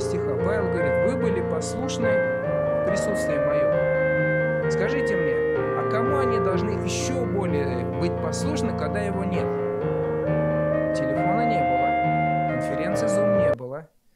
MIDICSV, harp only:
0, 0, Header, 1, 2, 480
1, 0, Start_track
1, 0, Tempo, 832178
1, 1164, Time_signature, 4, 2, 24, 8
1, 1164, Tempo, 852273
1, 2124, Tempo, 891530
1, 2604, Tempo, 947867
1, 5004, Tempo, 906344
1, 5964, Tempo, 870827
1, 7270, End_track
2, 0, Start_track
2, 0, Title_t, "Harp"
2, 0, Program_c, 0, 46
2, 0, Note_on_c, 0, 34, 38
2, 0, Note_on_c, 0, 41, 29
2, 0, Note_on_c, 0, 58, 28
2, 0, Note_on_c, 0, 60, 30
2, 0, Note_on_c, 0, 62, 33
2, 94, Note_off_c, 0, 60, 0
2, 101, Note_on_c, 0, 60, 28
2, 219, Note_off_c, 0, 41, 0
2, 225, Note_on_c, 0, 41, 29
2, 336, Note_off_c, 0, 60, 0
2, 343, Note_on_c, 0, 60, 32
2, 456, Note_off_c, 0, 41, 0
2, 463, Note_on_c, 0, 41, 32
2, 580, Note_off_c, 0, 58, 0
2, 586, Note_on_c, 0, 58, 30
2, 693, Note_off_c, 0, 41, 0
2, 700, Note_on_c, 0, 41, 31
2, 802, Note_off_c, 0, 60, 0
2, 809, Note_on_c, 0, 60, 30
2, 923, Note_off_c, 0, 62, 0
2, 930, Note_on_c, 0, 62, 34
2, 1046, Note_off_c, 0, 60, 0
2, 1053, Note_on_c, 0, 60, 33
2, 1164, Note_on_c, 0, 32, 45
2, 1188, Note_off_c, 0, 62, 0
2, 1190, Note_off_c, 0, 34, 0
2, 1192, Note_off_c, 0, 41, 0
2, 1277, Note_off_c, 0, 60, 0
2, 1284, Note_on_c, 0, 60, 31
2, 1401, Note_on_c, 0, 39, 33
2, 1518, Note_off_c, 0, 58, 0
2, 1525, Note_on_c, 0, 58, 30
2, 1637, Note_off_c, 0, 39, 0
2, 1644, Note_on_c, 0, 39, 33
2, 1754, Note_off_c, 0, 60, 0
2, 1761, Note_on_c, 0, 60, 33
2, 1882, Note_on_c, 0, 63, 35
2, 1992, Note_off_c, 0, 60, 0
2, 1999, Note_on_c, 0, 60, 31
2, 2115, Note_off_c, 0, 39, 0
2, 2122, Note_on_c, 0, 39, 33
2, 2237, Note_off_c, 0, 60, 0
2, 2244, Note_on_c, 0, 60, 35
2, 2359, Note_off_c, 0, 39, 0
2, 2366, Note_on_c, 0, 39, 31
2, 2483, Note_off_c, 0, 58, 0
2, 2489, Note_on_c, 0, 58, 29
2, 2602, Note_off_c, 0, 39, 0
2, 2608, Note_on_c, 0, 39, 32
2, 2718, Note_off_c, 0, 60, 0
2, 2724, Note_on_c, 0, 60, 31
2, 2838, Note_off_c, 0, 63, 0
2, 2844, Note_on_c, 0, 63, 32
2, 2956, Note_off_c, 0, 60, 0
2, 2962, Note_on_c, 0, 60, 32
2, 3079, Note_on_c, 0, 34, 40
2, 3097, Note_off_c, 0, 32, 0
2, 3099, Note_off_c, 0, 39, 0
2, 3100, Note_off_c, 0, 63, 0
2, 3201, Note_off_c, 0, 60, 0
2, 3207, Note_on_c, 0, 60, 28
2, 3332, Note_on_c, 0, 41, 27
2, 3445, Note_off_c, 0, 58, 0
2, 3451, Note_on_c, 0, 58, 29
2, 3566, Note_off_c, 0, 41, 0
2, 3572, Note_on_c, 0, 41, 27
2, 3691, Note_off_c, 0, 60, 0
2, 3697, Note_on_c, 0, 60, 28
2, 3810, Note_on_c, 0, 62, 32
2, 3925, Note_off_c, 0, 60, 0
2, 3931, Note_on_c, 0, 60, 27
2, 4049, Note_off_c, 0, 41, 0
2, 4055, Note_on_c, 0, 41, 28
2, 4167, Note_off_c, 0, 60, 0
2, 4174, Note_on_c, 0, 60, 30
2, 4276, Note_off_c, 0, 41, 0
2, 4282, Note_on_c, 0, 41, 28
2, 4399, Note_off_c, 0, 58, 0
2, 4405, Note_on_c, 0, 58, 28
2, 4521, Note_off_c, 0, 41, 0
2, 4527, Note_on_c, 0, 41, 29
2, 4642, Note_off_c, 0, 60, 0
2, 4648, Note_on_c, 0, 60, 28
2, 4763, Note_off_c, 0, 62, 0
2, 4770, Note_on_c, 0, 62, 28
2, 4882, Note_off_c, 0, 60, 0
2, 4889, Note_on_c, 0, 60, 30
2, 4995, Note_on_c, 0, 32, 39
2, 5022, Note_off_c, 0, 41, 0
2, 5023, Note_off_c, 0, 34, 0
2, 5023, Note_off_c, 0, 62, 0
2, 5119, Note_off_c, 0, 60, 0
2, 5125, Note_on_c, 0, 60, 27
2, 5245, Note_on_c, 0, 39, 28
2, 5357, Note_off_c, 0, 58, 0
2, 5364, Note_on_c, 0, 58, 28
2, 5482, Note_off_c, 0, 39, 0
2, 5488, Note_on_c, 0, 39, 29
2, 5607, Note_off_c, 0, 60, 0
2, 5613, Note_on_c, 0, 60, 29
2, 5735, Note_on_c, 0, 63, 32
2, 5838, Note_off_c, 0, 60, 0
2, 5844, Note_on_c, 0, 60, 30
2, 5952, Note_off_c, 0, 39, 0
2, 5958, Note_on_c, 0, 39, 29
2, 6078, Note_off_c, 0, 60, 0
2, 6084, Note_on_c, 0, 60, 32
2, 6196, Note_off_c, 0, 39, 0
2, 6203, Note_on_c, 0, 39, 30
2, 6308, Note_off_c, 0, 58, 0
2, 6315, Note_on_c, 0, 58, 27
2, 6438, Note_off_c, 0, 39, 0
2, 6445, Note_on_c, 0, 39, 31
2, 6559, Note_off_c, 0, 60, 0
2, 6565, Note_on_c, 0, 60, 32
2, 6681, Note_off_c, 0, 63, 0
2, 6688, Note_on_c, 0, 63, 34
2, 6798, Note_off_c, 0, 60, 0
2, 6805, Note_on_c, 0, 60, 34
2, 6930, Note_on_c, 0, 34, 45
2, 6941, Note_off_c, 0, 32, 0
2, 6945, Note_off_c, 0, 39, 0
2, 6946, Note_off_c, 0, 63, 0
2, 7039, Note_off_c, 0, 60, 0
2, 7046, Note_on_c, 0, 60, 32
2, 7163, Note_on_c, 0, 41, 33
2, 7270, Note_off_c, 0, 34, 0
2, 7270, Note_off_c, 0, 41, 0
2, 7270, Note_off_c, 0, 58, 0
2, 7270, Note_off_c, 0, 60, 0
2, 7270, End_track
0, 0, End_of_file